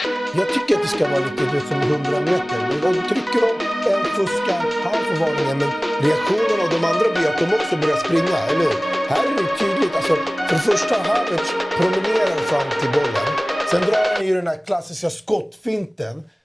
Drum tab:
HH |xxoxxxoxxxoxxxox|xxoxxxoxxxoxxxox|xxoxxxoxxxoxxxox|xxoxxxoxxxoxxxox|
SD |o---o---o---o---|o---o---o---o---|o---o---o---o---|o---o---o---o---|

HH |xxoxxxoxxxoxxxox|xxoxxxoxxxoxxxox|xxoxxxoxxxoxxxox|xxoxxxoxxxoxxxox|
SD |o-o-o-o-o-o-o-o-|o-o-o-o-o-o-o-o-|oooooooooooooooo|oooooooooooooooo|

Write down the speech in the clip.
Jag tycker att det ska vara lite du vet, som 100 meter. De trycker de, en fuskar, han får varningen. Men reaktionen av de andra blir att de också börjar springa, eller hur? Här är det tydligt. Alltså, för det första, Havertz promenerar fram till bollen. Sen drar han ju den här klassiska skottfinten.